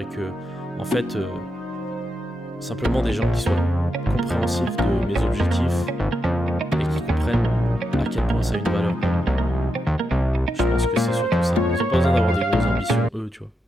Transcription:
0.00 8.62 C#3 medium
0.00 2.81 F#3 medium
0.00 0.87 A#3 medium
0.00 0.90 A#3 medium
0.00 0.88 C#4 medium
0.00 0.88 D#4 medium
0.00 2.81 D#4 medium
0.00 0.88 F#4 medium
0.91 2.81 A#3 medium
0.91 2.81 C#4 medium
0.91 2.81 D#4 medium
0.91 2.81 F#4 medium
0.91 2.83 C5 medium
2.85 3.11 A#1 loud
2.85 6.68 G#3 medium
2.85 4.75 A#3 medium
2.85 2.93 A#3 medium
2.85 6.68 A#3 medium
2.85 4.75 C#4 medium
2.85 6.68 F4 medium
2.85 4.75 F4 medium
2.85 4.75 G#4 medium
3.09 muted clean electric guitar stroke soft
3.22 3.39 A#1 medium
3.22 3.29 C#4 medium
3.34 muted clean electric guitar stroke soft
3.46 3.88 F2 loud
3.46 3.54 A#3 medium
3.58 3.66 A#3 medium
3.95 4.02 C#4 medium
4.06 4.15 G#1 medium
4.06 muted clean electric guitar stroke soft
4.19 4.26 A#3 medium
4.30 4.64 F2 medium
4.43 4.50 A#3 medium
4.54 muted clean electric guitar stroke soft
4.67 4.75 G#3 medium
4.78 5.05 A#1 loud
4.78 6.68 A#3 medium
4.78 4.87 A#3 medium
4.78 6.68 C#4 medium
4.78 6.68 F4 medium
4.78 6.69 A#4 medium
5.03 muted clean electric guitar stroke soft
5.16 5.33 A#1 medium
5.16 5.23 C#4 medium
5.27 muted clean electric guitar stroke soft
5.40 5.82 F2 loud
5.40 5.47 A#3 medium
5.51 5.59 A#3 medium
5.88 5.96 C#4 medium
6.00 6.09 G#1 medium
6.00 muted clean electric guitar stroke soft
6.12 6.20 A#3 medium
6.24 6.58 F2 medium
6.24 6.32 C#4 medium
6.48 muted clean electric guitar stroke soft
6.61 6.68 D#4 medium
6.72 6.98 D#2 loud
6.72 8.64 F#3 medium
6.72 7.90 A#3 medium
6.72 8.64 A#3 medium
6.72 7.91 C#4 medium
6.72 6.80 D#4 medium
6.72 8.64 D#4 medium
6.72 7.91 D#4 medium
6.72 7.91 F#4 medium
6.96 muted clean electric guitar stroke soft
7.09 7.26 D#2 medium
7.09 7.17 C#4 medium
7.21 muted clean electric guitar stroke soft
7.33 7.75 A#1 medium
7.33 7.41 A#3 medium
7.45 7.53 A#3 medium
7.82 7.89 C#4 medium
7.93 8.02 C#2 medium
7.93 8.66 A#3 medium
7.93 8.66 C#4 medium
7.93 8.65 D#4 medium
7.93 8.66 F#4 medium
7.93 muted clean electric guitar stroke soft
8.06 8.13 A#3 medium
8.17 8.51 A#1 medium
8.30 8.37 A#3 medium
8.42 muted clean electric guitar stroke soft
8.54 8.62 G#3 medium
8.65 8.92 F2 loud
8.65 10.57 C3 medium
8.65 10.57 F3 medium
8.65 10.55 G#3 medium
8.65 10.57 G#3 medium
8.65 8.74 A#3 medium
8.65 10.55 C4 medium
8.65 10.57 D#4 medium
8.65 10.56 D#4 medium
8.65 10.56 F4 medium
8.90 muted clean electric guitar stroke soft
9.03 9.20 F2 medium
9.03 9.10 C4 medium
9.14 muted clean electric guitar stroke soft
9.27 9.69 C2 medium
9.27 9.34 A#3 medium
9.38 9.47 A#3 medium
9.75 9.83 C4 medium
9.87 9.96 D#2 medium
9.87 muted clean electric guitar stroke soft
10.00 10.07 A#3 medium
10.11 10.45 C2 medium
10.11 10.19 C4 medium
10.35 muted clean electric guitar stroke soft
10.48 10.55 D#4 medium
10.59 10.85 A#1 loud
10.59 10.77 G#3 medium
10.59 10.77 A#3 medium
10.59 10.68 A#3 medium
10.59 10.78 C#4 medium
10.59 10.78 F4 medium
10.59 11.04 A#4 medium
10.83 muted clean electric guitar stroke soft
10.96 11.21 A#2 loud
10.96 11.26 G#3 medium
10.96 11.26 A#3 medium
10.96 11.04 C#4 medium
10.96 11.26 C#4 medium
10.96 11.26 F4 medium
11.08 11.53 C5 medium
11.32 11.75 F2 loud
11.32 11.40 C#4 medium
11.56 12.03 G#3 medium
11.56 12.04 A#3 medium
11.56 12.04 C#4 medium
11.56 12.04 F4 medium
11.56 12.06 C#5 loud
11.80 11.88 A#3 medium
11.93 12.35 F2 medium
12.04 12.28 F5 loud
12.17 12.25 C#4 medium
12.29 13.09 F5 loud
12.29 muted clean electric guitar stroke soft
12.41 12.49 C#4 medium
12.53 12.79 A#1 loud
12.53 12.71 G#3 medium
12.53 12.71 A#3 medium
12.53 12.61 A#3 medium
12.53 12.71 C#4 medium
12.53 12.71 F4 medium
12.77 muted clean electric guitar stroke soft
12.89 13.09 A#2 medium
12.89 13.09 G#3 medium
12.89 13.09 A#3 medium
12.89 12.97 C#4 medium
12.89 13.09 C#4 medium
12.89 13.09 G#4 loud

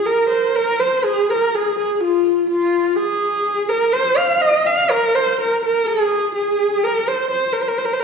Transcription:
0.06 0.29 A#4 medium
0.06 0.55 A#4 medium
0.30 0.56 C5 medium
0.55 0.81 A#4 loud
0.55 0.82 A#4 medium
0.80 1.06 C5 medium
1.04 1.31 G#4 medium
1.29 1.57 A#4 medium
1.29 1.35 C5 medium
1.34 1.51 A#4 medium
1.51 1.77 G#4 medium
1.51 1.57 A#4 medium
1.56 1.72 G#4 medium
1.73 1.99 G#4 medium
1.79 1.94 G#4 medium
1.94 2.02 G#4 medium
1.99 2.48 F4 medium
1.99 2.05 G#4 medium
2.04 2.46 F4 medium
2.47 2.97 F4 medium
2.47 2.98 F4 medium
2.95 3.40 G#4 medium
2.95 3.70 G#4 loud
3.68 3.94 A#4 medium
3.68 3.73 C5 medium
3.72 3.95 A#4 medium
3.93 4.19 C5 loud
3.93 4.39 C5 medium
4.17 4.43 F5 loud
4.40 4.67 D#5 medium
4.40 4.68 D#5 loud
4.66 4.92 F5 medium
4.66 4.90 F5 medium
4.66 4.70 G#5 medium
4.89 5.17 A#4 loud
4.89 5.37 A#4 medium
4.89 4.93 C5 medium
5.16 5.38 C5 loud
5.37 5.59 A#4 medium
5.37 5.61 A#4 medium
5.61 5.86 A#4 medium
5.65 5.88 A#4 medium
5.84 6.33 G#4 medium
5.84 6.34 G#4 loud
6.34 6.86 G#4 medium
6.34 6.85 G#4 medium
6.84 7.09 A#4 medium
6.84 6.90 C5 medium
6.89 7.10 A#4 medium
7.07 7.30 C5 medium
7.07 7.31 C5 medium
7.31 7.55 C5 medium
7.31 7.54 C5 medium
7.53 7.63 A#4 medium
7.61 7.69 C5 medium
7.68 7.80 A#4 medium
7.78 7.87 C5 medium
7.85 7.95 A#4 medium
7.93 8.02 C5 medium
8.00 8.04 A#4 medium

